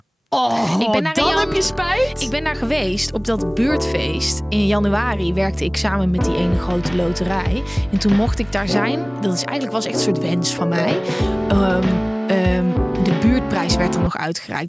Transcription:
1.18 analog synth bass E1, upright piano D4 F#4
1.22 upright piano G4 A4
3.38 upright piano D4 F#4 G4 A4
3.68 analog synth bass D2, upright piano C4 E4
3.72 upright piano F#4 A4
6.18 analog synth bass G1, upright piano B3 D4, kick, ride
6.22 upright piano E4 A4
6.52 kick, snare
6.70 ride
6.83 snare, hi-hat pedal, ride
7.33 ride
7.45 kick, ride
7.77 kick
7.96 ride
8.09 snare, hi-hat pedal, ride
8.27 kick
8.57 ride
8.68 upright piano B2 C#4 D4
8.73 upright piano F4 A4
9.93 upright piano B2 C#4 D#4
9.98 upright piano F#4 A4
10.59 trombone F#3, upright piano A4 C#5
10.77 upright piano B4 D#5
10.89 upright piano A4 C#5, snare
11.08 upright piano B4, snare
11.19 analog synth bass E1, upright piano A3 D4 F#4 G4, kick, ride
11.23 trombone A3
11.52 trombone B3, kick, snare
11.70 analog synth bass B1, ride
11.83 analog synth bass A1, trombone A3, snare, hi-hat pedal, ride
12.33 ride
12.45 trombone B3, kick, ride
12.75 analog synth bass A1, upright piano D3 A3 F#4 G4, kick
12.95 ride
13.08 trombone C#4, snare, hi-hat pedal, ride
13.27 kick
13.40 analog synth bass C#2
13.56 ride
13.67 analog synth bass D2, upright piano A3 C4, trombone B3, kick, ride
13.71 trombone C4, upright piano E4 F4
13.79 upright piano F#4
14.02 analog synth bass C2, kick, snare

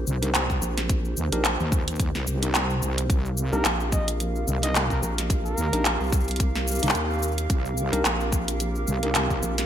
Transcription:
Already playing: analog synth pad C4 G4 A#4 C5
0.07 wobble bass C2, shaker
0.22 tine electric piano D4 D#4 G4 A#4, closed hi-hat, shaker
0.35 clap, closed hi-hat, shaker
0.50 kick, shaker
0.62 wobble bass A#1, shaker
0.78 snare, closed hi-hat, shaker
0.89 kick, closed hi-hat, shaker
1.05 shaker
1.17 wobble bass D#2, shaker
1.32 wobble bass A#1, tine electric piano D4 D#4 G4 A#4, closed hi-hat, shaker
1.45 clap, closed hi-hat, shaker
1.60 wobble bass D#2, shaker
1.72 kick, shaker
1.88 closed hi-hat, shaker
1.91 shaker
1.96 wobble bass D#2, kick, closed hi-hat, shaker
2.00 shaker
2.15 wobble bass C2, snare, shaker
2.27 wobble bass C2, shaker
2.43 tine electric piano D4 D#4 G4 A#4, closed hi-hat, shaker
2.55 clap, closed hi-hat, shaker
2.70 shaker
2.82 wobble bass C2, shaker
2.98 closed hi-hat, shaker
3.10 wobble bass C2, analog synth pad F5, kick, closed hi-hat, shaker
3.25 shaker
3.37 shaker
3.53 wobble bass C2, tine electric piano D4 D#4 G4 A#4, trumpet A#4, shaker
3.65 wobble bass A#1, clap, closed hi-hat, shaker
3.80 shaker
3.92 trumpet D#5, kick, shaker
4.08 closed hi-hat, shaker
4.20 closed hi-hat, shaker
4.36 shaker
4.47 wobble bass C2, shaker
4.63 tine electric piano D4 D#4 G4 A#4, trumpet D#5, closed hi-hat, shaker
4.75 clap, closed hi-hat, shaker
4.90 trumpet A#4, kick, shaker
5.02 wobble bass A#1, trumpet A#4, shaker
5.18 snare, closed hi-hat, shaker
5.30 kick, closed hi-hat, shaker
5.46 trumpet A#4, shaker
5.57 wobble bass D#2, shaker
5.73 wobble bass A#1, tine electric piano D4 D#4 G4 A#4, closed hi-hat, shaker
5.85 clap, closed hi-hat, shaker
6.00 wobble bass C2, shaker
6.04 shaker
6.07 shaker
6.10 kick, shaker
6.13 shaker
6.20 shaker
6.24 closed hi-hat, shaker
6.28 closed hi-hat, shaker
6.36 kick, closed hi-hat
6.40 closed hi-hat, shaker
6.56 snare, shaker
6.68 shaker
6.71 shaker
6.75 shaker
6.79 wobble bass C2, tine electric piano D4 D#4 G4 A#4, closed hi-hat, shaker
6.86 clap, shaker
6.89 shaker
6.92 wobble bass D#2, closed hi-hat, shaker
6.95 shaker
7.10 shaker
7.13 shaker
7.19 shaker
7.23 shaker
7.28 shaker
7.32 shaker
7.38 closed hi-hat, shaker
7.50 wobble bass C2, kick, closed hi-hat, shaker
7.65 shaker
7.77 shaker
7.93 wobble bass C2, tine electric piano D4 D#4 G4 A#4, closed hi-hat, shaker
8.05 wobble bass A#1, clap, closed hi-hat, shaker
8.21 shaker
8.32 kick, shaker
8.48 closed hi-hat, shaker
8.60 closed hi-hat, shaker
8.75 shaker
8.87 wobble bass C2, shaker
9.03 tine electric piano D4 D#4 G4 A#4, closed hi-hat
9.15 clap, closed hi-hat, shaker
9.30 kick, shaker
9.43 wobble bass A#1, shaker
9.58 snare, closed hi-hat, shaker

